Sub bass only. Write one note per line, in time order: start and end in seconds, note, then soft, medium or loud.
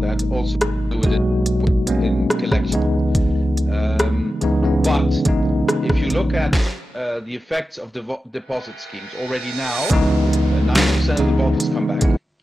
0.00 1.00 G#1 loud
1.04 1.78 B1 medium
1.89 2.25 A#1 medium
2.52 2.75 G#1 loud
2.73 4.21 C#2 loud
4.42 5.16 C#2 loud
5.26 5.63 B1 medium
5.90 6.08 A#1 medium
6.11 6.48 A#1 loud
9.91 11.14 C#2 loud
11.18 11.55 C#2 loud